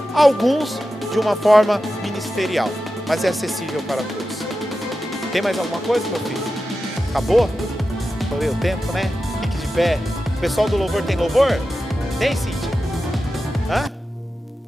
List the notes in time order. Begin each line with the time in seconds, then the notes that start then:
Already playing: C4 G4 G5 C6
0.09 B3 G4, closed hi-hat
0.19 G4, snare, open hi-hat, high bongo
0.30 D4, closed hi-hat
0.40 A3 A4, kick, snare, closed hi-hat, riser, high bongo
0.50 A3 E4, closed hi-hat
0.60 A3, snare, open hi-hat, high bongo
0.71 A3 C#5, closed hi-hat
0.79 A3 E5, kick, snare, closed hi-hat
0.91 A3, closed hi-hat, high bongo
1.01 A3 A4, snare, open hi-hat
1.12 A3, closed hi-hat, high bongo
1.22 A3 A4, kick, snare, closed hi-hat
1.32 A3, closed hi-hat
1.43 A3, snare, open hi-hat, high bongo
1.53 A3 C#5, closed hi-hat
1.63 A3, kick, snare, closed hi-hat, high bongo
1.68 A5
1.73 A3, closed hi-hat
1.84 A3 A4, snare, open hi-hat
1.94 A3, closed hi-hat, high bongo
2.04 A3 A4, kick, snare, closed hi-hat
2.14 A3, closed hi-hat, high bongo
2.25 A3, snare, open hi-hat
2.35 A3 C#5, closed hi-hat
2.45 A3, kick, snare, closed hi-hat, high bongo
2.56 A3, closed hi-hat
2.66 A3 A4, snare, open hi-hat, high bongo
2.76 A3, closed hi-hat
2.86 A3 A4, kick, snare, closed hi-hat
2.97 A3, closed hi-hat, high bongo
3.07 A3, snare, open hi-hat
3.17 A3 C#5, closed hi-hat, high bongo
3.27 A3, kick, snare, closed hi-hat
3.38 A3, closed hi-hat
3.48 A3 A4, snare, open hi-hat, high bongo
3.58 A3, closed hi-hat
3.69 A3 C4 A4, kick, snare, closed hi-hat, high bongo
3.79 A3 G5, snare, closed hi-hat
3.85 A3 C6, snare, open hi-hat
3.97 A3 G4 C5, snare, closed hi-hat, high bongo
4.10 A3 A4, kick, snare, closed hi-hat
4.20 A3, snare, closed hi-hat, high bongo
4.30 A3, snare, open hi-hat
4.40 A3 C5, snare, closed hi-hat
4.51 A3 A4, kick, snare, closed hi-hat, high bongo
4.61 A3, snare, closed hi-hat
4.71 A3, snare, open hi-hat, high bongo
4.82 A3 C5, snare, closed hi-hat
4.92 A3 A4, kick, snare, closed hi-hat
5.02 A3, snare, closed hi-hat, high bongo
5.12 A3, snare, open hi-hat
5.23 A3 C5, snare, closed hi-hat, high bongo
5.33 A3 A4, kick, snare, closed hi-hat
5.43 A3, snare, closed hi-hat
5.53 A3 A4, snare, open hi-hat, high bongo
5.64 A3, snare, closed hi-hat
5.74 A3 A4, kick, snare, closed hi-hat, high bongo
5.84 A3, snare, closed hi-hat
5.95 A3 A4, snare, open hi-hat
6.05 A3, snare, high bongo
6.15 A3 A4, kick, snare, closed hi-hat, reverse cymbal
6.25 A3, snare, closed hi-hat, high bongo
6.36 A3 A4, snare, open hi-hat
6.46 A3, snare, closed hi-hat
6.56 snare
6.70 snare
6.84 snare
6.97 A3 E4 A4, kick, closed hi-hat, crash, tambourine, impact
7.08 A1 C#4, closed hi-hat, tambourine
7.17 A1 A3, open hi-hat, tambourine, high bongo
7.28 A1 A3 E4 C#5, closed hi-hat, tambourine
7.38 A#3, kick, snare, closed hi-hat, tambourine
7.49 C#2 A3 E5, closed hi-hat, tambourine
7.55 C#2 A3 A4 A5, open hi-hat, tambourine, high bongo
7.69 C#2 C#4, closed hi-hat, tambourine
7.79 A3, kick, closed hi-hat, tambourine
7.90 A#1 A3 G4, closed hi-hat, tambourine, high bongo
8.00 A#1 A#3, open hi-hat, tambourine
8.10 A#1 A3, closed hi-hat, tambourine
8.20 A3 G4, kick, snare, closed hi-hat, tambourine
8.31 A1 C#4, closed hi-hat, tambourine, high bongo
8.41 A1 A3, open hi-hat, tambourine
8.51 A1 A3, closed hi-hat, tambourine
8.62 A#3, kick, closed hi-hat, tambourine, high bongo
8.72 A1 A3 A4, closed hi-hat, tambourine
8.82 A1 A3, open hi-hat, tambourine
8.93 A1 C#4, closed hi-hat, tambourine
9.03 A3 G4, kick, snare, closed hi-hat, tambourine, high bongo
9.13 G1 A3, closed hi-hat, tambourine
9.23 G1 A#3, open hi-hat, tambourine
9.34 G1 A3 F4, closed hi-hat, tambourine, high bongo
9.44 A3, kick, closed hi-hat, tambourine
9.54 C#2 C#4 E4, open hi-hat, tambourine
9.64 C#2 A3, open hi-hat, tambourine
9.75 C#2 A3 F4, closed hi-hat, tambourine, high bongo
9.84 A#3, kick, snare, closed hi-hat, tambourine
9.95 A1 A3 E4, closed hi-hat, tambourine
10.06 A1 A3, open hi-hat, tambourine, high bongo
10.16 A1 C#4, closed hi-hat, tambourine
10.26 C4 C5, kick, closed hi-hat, tambourine
10.33 C2 C4 G4, closed hi-hat, tambourine
10.47 C2 D4, open hi-hat, tambourine, high bongo
10.57 C2 C4 E5, closed hi-hat, tambourine
10.67 C4, kick, snare, closed hi-hat, tambourine
10.77 E2 E4, closed hi-hat, tambourine, high bongo
10.87 E2 C4 C5, open hi-hat, tambourine
10.98 E2 C4, closed hi-hat, tambourine
11.08 D4 G5 C6, kick, closed hi-hat, tambourine
11.18 D2 C4 B4, closed hi-hat, tambourine, high bongo
11.29 D2 C4, open hi-hat, tambourine
11.39 D2 E4, closed hi-hat, tambourine
11.49 C4 B4, kick, snare, closed hi-hat, tambourine, high bongo
11.59 C2 C4, closed hi-hat, tambourine
11.70 C2 D4, open hi-hat, tambourine
11.80 C2 C4, closed hi-hat, tambourine
11.90 C4, kick, closed hi-hat, tambourine, high bongo
12.01 C2 E4 C5, closed hi-hat, tambourine
12.11 C2 C4, open hi-hat, tambourine
12.21 C2 C4, closed hi-hat, tambourine, high bongo
12.32 D4 B4, kick, snare, closed hi-hat, tambourine
12.42 G1 C4, closed hi-hat, tambourine
12.52 G1 C4, open hi-hat, tambourine
12.62 G1 E4 A4, closed hi-hat, tambourine, high bongo
12.73 C4, kick, closed hi-hat, tambourine
12.83 E2 C4 G4, open hi-hat, tambourine
12.93 E2 E4, open hi-hat, tambourine, high bongo
13.03 E2 D4 F#4, closed hi-hat, tambourine
13.14 C4, kick, snare, closed hi-hat, tambourine
13.24 D2 B3 G4, closed hi-hat, tambourine
13.34 D2 G4, open hi-hat, tambourine, high bongo
13.45 D2 D4, closed hi-hat
13.54 A3 A#3 A4, kick, closed hi-hat, tambourine
13.65 A1 A3, closed hi-hat, tambourine
13.75 A1 A3, open hi-hat, tambourine, high bongo